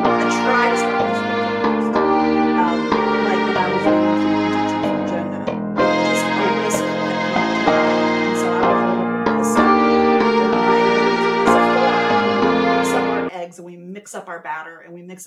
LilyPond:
<<
  \new Staff \with { instrumentName = "String section" } { \time 6/8 \key ees \major \tempo 4. = 63 << { bes'4 g'8 f'4 r8 | g'4 c''8 bes'4. | aes'2 r4 | c''4 bes'8 c''4.~ |
c''2 r4 | g'4 bes'8 bes'4. | aes'4. f'4 r8 | } \\ { <d' f'>4. <bes d'>4. | <bes d'>4. <d' g'>4. | <c' ees'>2 r4 | <ees' aes'>4. <ees' aes'>4.~ |
<ees' aes'>2 r4 | <bes d'>4. <d' g'>4. | <d' f'>4. <aes d'>4. | } >> }
  \new Staff \with { instrumentName = "Grand piano" } { \time 6/8 \key ees \major <bes d' f' d''>2. | <bes d' g' d''>2. | <aes ees' c'' g''>2. | <g aes ees' f' c''>2. |
<bes ees' ees'' g''>4. <bes f' aes' c'' d''>4. | <bes d' ges' g' d''>2. | <bes f' aes' c'' d''>2. | }
  \new Staff \with { instrumentName = "Grand piano" } { \clef bass \time 6/8 \key ees \major bes,4. r4. | ees4. r4. | aes,4. r4. | r2. |
bes,4. bes,4. | d4. r4. | bes,4. r4. | }
  \new Staff \with { instrumentName = "Slap bass" } { \clef bass \time 6/8 \key ees \major bes,,4. aes,,4 d,8 | ees,4. d,4 g,,8 | aes,,4. g,,4 fes,,8 | f,,4. f,,4 a,,8 |
bes,,4. bes,,4 d,8 | ees,4 d,8 bes,,4. | bes,,4 aes,,8 f,4. | }
>>